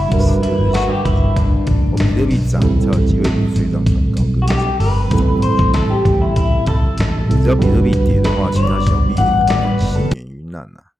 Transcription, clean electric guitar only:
0, 0, Header, 1, 2, 480
1, 0, Start_track
1, 0, Key_signature, 1, "major"
1, 0, Tempo, 625130
1, 91, Time_signature, 4, 2, 24, 8
1, 7783, End_track
2, 0, Start_track
2, 0, Title_t, "Clean electric guitar"
2, 0, Program_c, 0, 27
2, 0, Note_on_c, 0, 64, 92
2, 208, Note_on_c, 0, 62, 80
2, 222, Note_off_c, 0, 64, 0
2, 246, Note_off_c, 0, 62, 0
2, 329, Note_on_c, 0, 64, 80
2, 561, Note_off_c, 0, 64, 0
2, 564, Note_on_c, 0, 66, 87
2, 686, Note_off_c, 0, 66, 0
2, 686, Note_on_c, 0, 67, 78
2, 801, Note_off_c, 0, 67, 0
2, 804, Note_on_c, 0, 64, 76
2, 1049, Note_on_c, 0, 62, 70
2, 1055, Note_off_c, 0, 64, 0
2, 1739, Note_off_c, 0, 62, 0
2, 3394, Note_on_c, 0, 66, 65
2, 3443, Note_off_c, 0, 66, 0
2, 3446, Note_on_c, 0, 67, 87
2, 3683, Note_off_c, 0, 67, 0
2, 3686, Note_on_c, 0, 71, 89
2, 4164, Note_off_c, 0, 71, 0
2, 4167, Note_on_c, 0, 72, 106
2, 4392, Note_off_c, 0, 72, 0
2, 4411, Note_on_c, 0, 69, 99
2, 4530, Note_on_c, 0, 67, 81
2, 4534, Note_off_c, 0, 69, 0
2, 4772, Note_on_c, 0, 64, 79
2, 4778, Note_off_c, 0, 67, 0
2, 4884, Note_off_c, 0, 64, 0
2, 4893, Note_on_c, 0, 64, 86
2, 5128, Note_off_c, 0, 64, 0
2, 5131, Note_on_c, 0, 69, 85
2, 5820, Note_off_c, 0, 69, 0
2, 6336, Note_on_c, 0, 71, 92
2, 6572, Note_off_c, 0, 71, 0
2, 6575, Note_on_c, 0, 74, 89
2, 7047, Note_off_c, 0, 74, 0
2, 7050, Note_on_c, 0, 78, 98
2, 7285, Note_off_c, 0, 78, 0
2, 7288, Note_on_c, 0, 74, 104
2, 7406, Note_on_c, 0, 71, 100
2, 7413, Note_off_c, 0, 74, 0
2, 7641, Note_off_c, 0, 71, 0
2, 7644, Note_on_c, 0, 69, 89
2, 7772, Note_off_c, 0, 69, 0
2, 7783, End_track
0, 0, End_of_file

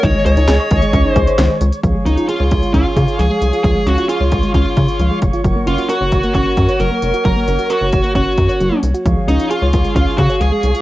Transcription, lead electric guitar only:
0, 0, Header, 1, 2, 480
1, 0, Start_track
1, 0, Key_signature, -5, "major"
1, 0, Tempo, 451128
1, 34, Time_signature, 4, 2, 24, 8
1, 11503, End_track
2, 0, Start_track
2, 0, Title_t, "Lead electric guitar"
2, 0, Program_c, 0, 29
2, 34, Note_on_c, 0, 73, 100
2, 261, Note_off_c, 0, 73, 0
2, 274, Note_on_c, 0, 73, 94
2, 1189, Note_off_c, 0, 73, 0
2, 1189, Note_on_c, 0, 72, 94
2, 1672, Note_off_c, 0, 72, 0
2, 2195, Note_on_c, 0, 63, 80
2, 2430, Note_off_c, 0, 63, 0
2, 2435, Note_on_c, 0, 65, 88
2, 2902, Note_off_c, 0, 65, 0
2, 2914, Note_on_c, 0, 65, 90
2, 3396, Note_on_c, 0, 68, 98
2, 3409, Note_off_c, 0, 65, 0
2, 3862, Note_off_c, 0, 68, 0
2, 3875, Note_on_c, 0, 68, 101
2, 4115, Note_on_c, 0, 66, 91
2, 4122, Note_off_c, 0, 68, 0
2, 4351, Note_off_c, 0, 66, 0
2, 4356, Note_on_c, 0, 65, 88
2, 4801, Note_off_c, 0, 65, 0
2, 4835, Note_on_c, 0, 65, 78
2, 5512, Note_off_c, 0, 65, 0
2, 6035, Note_on_c, 0, 65, 82
2, 6270, Note_off_c, 0, 65, 0
2, 6274, Note_on_c, 0, 66, 83
2, 6741, Note_off_c, 0, 66, 0
2, 6754, Note_on_c, 0, 66, 89
2, 7234, Note_on_c, 0, 70, 93
2, 7249, Note_off_c, 0, 66, 0
2, 7702, Note_off_c, 0, 70, 0
2, 7715, Note_on_c, 0, 70, 101
2, 8195, Note_on_c, 0, 66, 84
2, 8209, Note_off_c, 0, 70, 0
2, 8641, Note_off_c, 0, 66, 0
2, 8674, Note_on_c, 0, 66, 73
2, 9352, Note_off_c, 0, 66, 0
2, 9874, Note_on_c, 0, 63, 80
2, 10110, Note_off_c, 0, 63, 0
2, 10114, Note_on_c, 0, 65, 87
2, 10581, Note_off_c, 0, 65, 0
2, 10594, Note_on_c, 0, 65, 93
2, 10829, Note_off_c, 0, 65, 0
2, 10834, Note_on_c, 0, 66, 89
2, 11074, Note_on_c, 0, 68, 96
2, 11081, Note_off_c, 0, 66, 0
2, 11503, Note_off_c, 0, 68, 0
2, 11503, End_track
0, 0, End_of_file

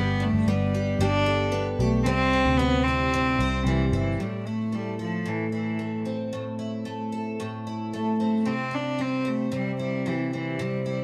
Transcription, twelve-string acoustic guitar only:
0, 0, Header, 1, 2, 480
1, 0, Start_track
1, 0, Tempo, 532860
1, 1856, Time_signature, 4, 2, 24, 8
1, 9939, End_track
2, 0, Start_track
2, 0, Title_t, "Twelve-string acoustic guitar"
2, 0, Program_c, 0, 25
2, 0, Note_on_c, 0, 55, 91
2, 0, Note_on_c, 0, 62, 60
2, 177, Note_off_c, 0, 62, 0
2, 180, Note_on_c, 0, 62, 64
2, 430, Note_on_c, 0, 59, 73
2, 672, Note_on_c, 0, 67, 62
2, 902, Note_off_c, 0, 55, 0
2, 906, Note_on_c, 0, 55, 91
2, 1137, Note_on_c, 0, 69, 65
2, 1357, Note_off_c, 0, 59, 0
2, 1367, Note_on_c, 0, 59, 75
2, 1619, Note_off_c, 0, 67, 0
2, 1623, Note_on_c, 0, 67, 60
2, 1857, Note_on_c, 0, 48, 88
2, 1899, Note_off_c, 0, 59, 0
2, 1903, Note_off_c, 0, 62, 0
2, 1903, Note_off_c, 0, 69, 0
2, 2100, Note_on_c, 0, 60, 57
2, 2335, Note_off_c, 0, 55, 0
2, 2335, Note_on_c, 0, 55, 74
2, 2590, Note_off_c, 0, 67, 0
2, 2594, Note_on_c, 0, 64, 55
2, 2814, Note_off_c, 0, 48, 0
2, 2825, Note_on_c, 0, 48, 86
2, 3066, Note_on_c, 0, 72, 64
2, 3291, Note_off_c, 0, 55, 0
2, 3302, Note_on_c, 0, 55, 68
2, 3539, Note_off_c, 0, 64, 0
2, 3542, Note_on_c, 0, 64, 59
2, 3780, Note_off_c, 0, 48, 0
2, 3784, Note_on_c, 0, 45, 70
2, 3825, Note_off_c, 0, 55, 0
2, 4020, Note_off_c, 0, 64, 0
2, 4023, Note_on_c, 0, 64, 47
2, 4255, Note_on_c, 0, 57, 50
2, 4493, Note_off_c, 0, 72, 0
2, 4496, Note_on_c, 0, 69, 49
2, 4723, Note_off_c, 0, 45, 0
2, 4734, Note_on_c, 0, 45, 64
2, 4971, Note_off_c, 0, 64, 0
2, 4975, Note_on_c, 0, 64, 45
2, 5204, Note_off_c, 0, 57, 0
2, 5215, Note_on_c, 0, 57, 49
2, 5253, Note_off_c, 0, 60, 0
2, 5453, Note_on_c, 0, 60, 47
2, 5688, Note_off_c, 0, 45, 0
2, 5699, Note_on_c, 0, 45, 65
2, 5931, Note_off_c, 0, 64, 0
2, 5934, Note_on_c, 0, 64, 46
2, 6162, Note_off_c, 0, 57, 0
2, 6173, Note_on_c, 0, 57, 54
2, 6406, Note_off_c, 0, 69, 0
2, 6417, Note_on_c, 0, 69, 48
2, 6653, Note_off_c, 0, 45, 0
2, 6664, Note_on_c, 0, 45, 71
2, 6904, Note_off_c, 0, 64, 0
2, 6908, Note_on_c, 0, 64, 45
2, 7137, Note_off_c, 0, 57, 0
2, 7147, Note_on_c, 0, 57, 52
2, 7382, Note_off_c, 0, 60, 0
2, 7385, Note_on_c, 0, 60, 49
2, 7612, Note_off_c, 0, 45, 0
2, 7615, Note_on_c, 0, 48, 65
2, 7668, Note_off_c, 0, 69, 0
2, 7672, Note_off_c, 0, 57, 0
2, 7843, Note_off_c, 0, 64, 0
2, 7846, Note_on_c, 0, 64, 46
2, 8094, Note_on_c, 0, 55, 56
2, 8332, Note_on_c, 0, 72, 52
2, 8561, Note_off_c, 0, 48, 0
2, 8572, Note_on_c, 0, 48, 67
2, 8812, Note_off_c, 0, 64, 0
2, 8823, Note_on_c, 0, 64, 44
2, 9057, Note_off_c, 0, 55, 0
2, 9060, Note_on_c, 0, 55, 52
2, 9304, Note_off_c, 0, 60, 0
2, 9307, Note_on_c, 0, 60, 45
2, 9531, Note_off_c, 0, 48, 0
2, 9542, Note_on_c, 0, 48, 68
2, 9770, Note_off_c, 0, 64, 0
2, 9781, Note_on_c, 0, 64, 49
2, 9939, Note_off_c, 0, 48, 0
2, 9939, Note_off_c, 0, 55, 0
2, 9939, Note_off_c, 0, 60, 0
2, 9939, Note_off_c, 0, 64, 0
2, 9939, Note_off_c, 0, 72, 0
2, 9939, End_track
0, 0, End_of_file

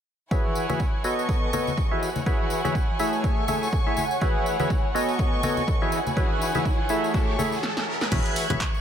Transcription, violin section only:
0, 0, Header, 1, 2, 480
1, 0, Start_track
1, 0, Key_signature, 4, "major"
1, 0, Tempo, 487805
1, 308, Time_signature, 4, 2, 24, 8
1, 8661, End_track
2, 0, Start_track
2, 0, Title_t, "Violin section"
2, 0, Program_c, 0, 48
2, 307, Note_on_c, 0, 64, 67
2, 307, Note_on_c, 0, 73, 65
2, 307, Note_on_c, 0, 78, 63
2, 307, Note_on_c, 0, 80, 75
2, 1020, Note_off_c, 0, 64, 0
2, 1020, Note_off_c, 0, 73, 0
2, 1020, Note_off_c, 0, 78, 0
2, 1020, Note_off_c, 0, 80, 0
2, 1026, Note_on_c, 0, 69, 66
2, 1026, Note_on_c, 0, 85, 78
2, 1027, Note_on_c, 0, 59, 70
2, 1027, Note_on_c, 0, 75, 69
2, 1977, Note_off_c, 0, 59, 0
2, 1977, Note_off_c, 0, 69, 0
2, 1977, Note_off_c, 0, 85, 0
2, 1978, Note_off_c, 0, 75, 0
2, 1987, Note_on_c, 0, 78, 67
2, 1987, Note_on_c, 0, 80, 84
2, 1988, Note_on_c, 0, 64, 73
2, 1988, Note_on_c, 0, 73, 68
2, 3175, Note_off_c, 0, 78, 0
2, 3176, Note_off_c, 0, 64, 0
2, 3176, Note_off_c, 0, 73, 0
2, 3187, Note_on_c, 0, 69, 73
2, 3188, Note_on_c, 0, 85, 81
2, 4138, Note_off_c, 0, 69, 0
2, 4138, Note_off_c, 0, 85, 0
2, 4149, Note_on_c, 0, 64, 68
2, 4149, Note_on_c, 0, 73, 64
2, 4149, Note_on_c, 0, 78, 66
2, 4839, Note_off_c, 0, 80, 0
2, 4861, Note_off_c, 0, 64, 0
2, 4861, Note_off_c, 0, 73, 0
2, 4861, Note_off_c, 0, 78, 0
2, 4868, Note_on_c, 0, 59, 75
2, 4868, Note_on_c, 0, 69, 72
2, 4868, Note_on_c, 0, 75, 68
2, 4869, Note_on_c, 0, 85, 83
2, 5818, Note_off_c, 0, 59, 0
2, 5818, Note_off_c, 0, 69, 0
2, 5818, Note_off_c, 0, 75, 0
2, 5818, Note_off_c, 0, 85, 0
2, 5827, Note_on_c, 0, 64, 76
2, 5828, Note_on_c, 0, 73, 68
2, 5828, Note_on_c, 0, 78, 72
2, 5828, Note_on_c, 0, 80, 90
2, 7015, Note_off_c, 0, 64, 0
2, 7016, Note_off_c, 0, 73, 0
2, 7016, Note_off_c, 0, 78, 0
2, 7028, Note_on_c, 0, 69, 70
2, 7028, Note_on_c, 0, 85, 79
2, 7491, Note_off_c, 0, 80, 0
2, 7503, Note_off_c, 0, 69, 0
2, 7503, Note_off_c, 0, 85, 0
2, 7988, Note_on_c, 0, 76, 71
2, 7988, Note_on_c, 0, 85, 73
2, 7988, Note_on_c, 0, 90, 65
2, 7988, Note_on_c, 0, 92, 80
2, 8661, Note_off_c, 0, 76, 0
2, 8661, Note_off_c, 0, 85, 0
2, 8661, Note_off_c, 0, 90, 0
2, 8661, Note_off_c, 0, 92, 0
2, 8661, End_track
0, 0, End_of_file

